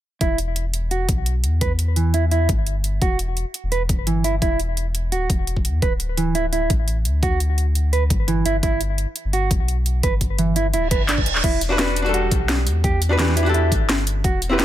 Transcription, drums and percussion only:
0.21 kick, closed hi-hat
0.38 closed hi-hat
0.56 closed hi-hat
0.74 closed hi-hat
0.91 closed hi-hat
1.09 kick, closed hi-hat
1.26 closed hi-hat
1.44 closed hi-hat
1.61 kick, closed hi-hat
1.79 closed hi-hat
1.96 closed hi-hat
2.14 closed hi-hat
2.31 closed hi-hat
2.49 kick, closed hi-hat
2.66 closed hi-hat
2.84 closed hi-hat
3.02 kick, closed hi-hat
3.19 closed hi-hat
3.37 closed hi-hat
3.54 closed hi-hat
3.72 closed hi-hat
3.89 kick, closed hi-hat
4.07 closed hi-hat
4.24 closed hi-hat
4.42 kick, closed hi-hat
4.60 closed hi-hat
4.77 closed hi-hat
4.95 closed hi-hat
5.12 closed hi-hat
5.30 kick, closed hi-hat
5.47 closed hi-hat
5.57 kick
5.65 closed hi-hat
5.82 kick, closed hi-hat
6.00 closed hi-hat
6.17 closed hi-hat
6.35 closed hi-hat
6.53 closed hi-hat
6.70 kick, closed hi-hat
6.88 closed hi-hat
7.05 closed hi-hat
7.23 kick, closed hi-hat
7.40 closed hi-hat
7.58 closed hi-hat
7.75 closed hi-hat
7.93 closed hi-hat
8.10 kick, closed hi-hat
8.28 closed hi-hat
8.46 closed hi-hat
8.63 kick, closed hi-hat
8.81 closed hi-hat
8.98 closed hi-hat
9.16 closed hi-hat
9.33 closed hi-hat
9.51 kick, closed hi-hat
9.68 closed hi-hat
9.86 closed hi-hat
10.03 kick, closed hi-hat
10.21 kick, closed hi-hat
10.38 closed hi-hat
10.56 closed hi-hat
10.73 closed hi-hat
10.91 kick, closed hi-hat
11.09 clap, closed hi-hat
11.18 kick
11.26 closed hi-hat
11.35 clap
11.44 kick, closed hi-hat, crash
11.61 closed hi-hat, tambourine
11.79 snare, closed hi-hat
11.96 closed hi-hat, tambourine
12.06 tambourine
12.14 closed hi-hat
12.31 kick, closed hi-hat, tambourine
12.49 snare, closed hi-hat
12.67 closed hi-hat, tambourine
12.84 kick, closed hi-hat
13.02 closed hi-hat, tambourine
13.19 snare, closed hi-hat
13.29 snare
13.37 closed hi-hat, tambourine
13.46 tambourine
13.54 closed hi-hat
13.72 kick, closed hi-hat, tambourine
13.89 snare, closed hi-hat
14.07 closed hi-hat, tambourine
14.24 kick, closed hi-hat
14.42 closed hi-hat, tambourine
14.60 snare, closed hi-hat

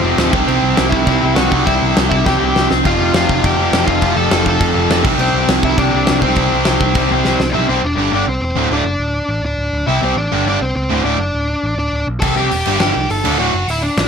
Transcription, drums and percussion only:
0.18 snare, crash
0.33 kick
0.48 crash
0.77 snare, crash
0.92 kick
1.07 kick, crash
1.36 snare, crash
1.52 kick
1.67 kick, crash
1.97 snare, crash
2.12 kick
2.26 kick, snare
2.56 snare
2.71 snare
2.85 kick, crash
3.14 snare, crash
3.29 kick
3.44 kick, crash
3.73 snare, crash
3.88 kick
4.02 kick, crash
4.31 snare, crash
4.46 kick
4.61 kick, crash
4.91 snare, crash
5.05 kick, crash
5.19 crash
5.49 snare, crash
5.63 kick
5.78 kick, crash
6.07 snare, crash
6.22 kick
6.36 kick, crash
6.65 snare, crash
6.81 kick
6.95 kick, crash
7.25 snare
7.40 snare
12.22 kick, crash
12.51 open hi-hat
12.65 crash
12.80 snare
13.10 open hi-hat
13.25 crash
13.69 open hi-hat
13.97 snare, open hi-hat

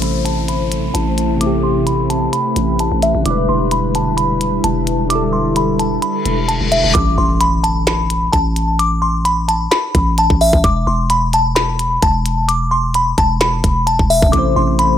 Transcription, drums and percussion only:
0.02 closed hi-hat
0.26 closed hi-hat
0.48 closed hi-hat
0.72 closed hi-hat
0.95 closed hi-hat
1.18 closed hi-hat
1.41 closed hi-hat
1.87 closed hi-hat
2.10 closed hi-hat
2.33 closed hi-hat
2.56 closed hi-hat
2.79 closed hi-hat
3.02 closed hi-hat
3.26 closed hi-hat
3.71 closed hi-hat
3.95 closed hi-hat
4.18 closed hi-hat
4.41 closed hi-hat
4.64 closed hi-hat
4.87 closed hi-hat
5.10 closed hi-hat
5.56 closed hi-hat
5.79 closed hi-hat
6.02 closed hi-hat
6.26 closed hi-hat
6.49 closed hi-hat
6.72 closed hi-hat
6.95 kick, closed hi-hat
7.41 closed hi-hat
7.64 closed hi-hat
7.87 snare, closed hi-hat
8.10 closed hi-hat
8.33 kick, closed hi-hat
8.56 closed hi-hat
8.79 closed hi-hat
9.25 closed hi-hat
9.49 closed hi-hat
9.72 snare, closed hi-hat
9.95 kick, closed hi-hat
10.18 closed hi-hat
10.30 kick
10.41 open hi-hat
10.53 kick
10.64 kick, closed hi-hat
11.10 closed hi-hat
11.33 closed hi-hat
11.56 snare, closed hi-hat
11.79 closed hi-hat
12.02 kick, closed hi-hat
12.26 closed hi-hat
12.49 closed hi-hat
12.94 closed hi-hat
13.18 kick, closed hi-hat
13.41 snare, closed hi-hat
13.64 kick, closed hi-hat
13.87 closed hi-hat
13.99 kick
14.10 open hi-hat
14.22 kick
14.33 kick, closed hi-hat
14.79 closed hi-hat

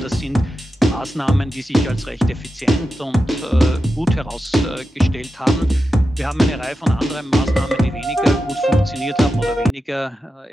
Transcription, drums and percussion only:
0.12 kick, open hi-hat
0.35 kick, closed hi-hat
0.58 open hi-hat
0.73 closed hi-hat
0.82 kick, snare, closed hi-hat
1.05 open hi-hat
1.28 kick, closed hi-hat
1.52 open hi-hat
1.75 kick, snare, closed hi-hat
1.89 closed hi-hat
1.98 open hi-hat
2.21 kick, closed hi-hat
2.45 open hi-hat
2.59 closed hi-hat
2.68 kick, snare, closed hi-hat
2.91 open hi-hat
3.14 kick, closed hi-hat
3.29 snare
3.38 open hi-hat
3.61 kick, snare, closed hi-hat
3.75 closed hi-hat
3.84 open hi-hat
4.07 kick, closed hi-hat
4.30 open hi-hat
4.45 closed hi-hat
4.54 kick, snare, closed hi-hat
4.77 open hi-hat
5.00 kick, closed hi-hat
5.24 open hi-hat
5.47 kick, snare, closed hi-hat
5.62 closed hi-hat
5.70 open hi-hat
5.93 kick, closed hi-hat
6.17 open hi-hat
6.31 closed hi-hat
6.40 kick, snare, closed hi-hat
6.63 open hi-hat
6.86 kick, closed hi-hat
7.01 snare
7.10 open hi-hat
7.33 kick, snare, open hi-hat
7.48 cross-stick, closed hi-hat
7.56 kick, cross-stick, open hi-hat
7.71 cross-stick, closed hi-hat
7.79 kick, closed hi-hat
8.03 open hi-hat
8.17 closed hi-hat
8.26 kick, snare, closed hi-hat
8.49 open hi-hat
8.72 kick, closed hi-hat
8.96 open hi-hat
9.19 kick, snare, closed hi-hat
9.34 closed hi-hat
9.42 open hi-hat
9.65 kick, closed hi-hat

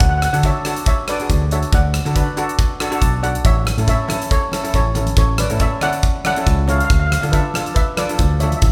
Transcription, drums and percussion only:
0.00 kick, closed hi-hat
0.22 cross-stick, closed hi-hat
0.34 closed hi-hat
0.43 kick, closed hi-hat
0.65 cross-stick, closed hi-hat
0.76 closed hi-hat
0.86 kick, closed hi-hat
1.08 cross-stick, closed hi-hat
1.20 closed hi-hat
1.30 kick, closed hi-hat
1.51 closed hi-hat
1.62 closed hi-hat
1.72 kick, closed hi-hat
1.94 cross-stick, closed hi-hat
2.06 closed hi-hat
2.16 kick, closed hi-hat
2.37 closed hi-hat
2.49 closed hi-hat
2.59 kick, closed hi-hat
2.80 cross-stick, closed hi-hat
2.92 closed hi-hat
3.02 kick, closed hi-hat
3.24 closed hi-hat
3.35 closed hi-hat
3.45 kick, closed hi-hat
3.65 cross-stick, closed hi-hat, high conga
3.78 closed hi-hat
3.88 kick, closed hi-hat
4.08 cross-stick, closed hi-hat, high conga, low conga
4.22 closed hi-hat
4.31 kick, closed hi-hat
4.52 cross-stick, closed hi-hat, high conga
4.65 closed hi-hat
4.74 kick, closed hi-hat
4.95 closed hi-hat, low conga
5.06 closed hi-hat, high conga
5.17 kick, closed hi-hat
5.38 cross-stick, closed hi-hat, high conga
5.50 closed hi-hat
5.60 kick, closed hi-hat
5.81 cross-stick, closed hi-hat, low conga
5.93 closed hi-hat
6.03 kick, closed hi-hat
6.25 cross-stick, closed hi-hat, high conga
6.36 closed hi-hat
6.47 kick, closed hi-hat
6.68 closed hi-hat, low conga
6.80 closed hi-hat
6.90 kick, closed hi-hat
7.10 cross-stick, closed hi-hat, high conga
7.23 closed hi-hat
7.33 kick, closed hi-hat
7.54 cross-stick, closed hi-hat, high conga, low conga
7.66 closed hi-hat
7.76 kick, closed hi-hat
7.97 cross-stick, closed hi-hat, high conga
8.09 closed hi-hat
8.19 kick, closed hi-hat
8.40 closed hi-hat, low conga
8.51 closed hi-hat, high conga
8.62 kick, closed hi-hat

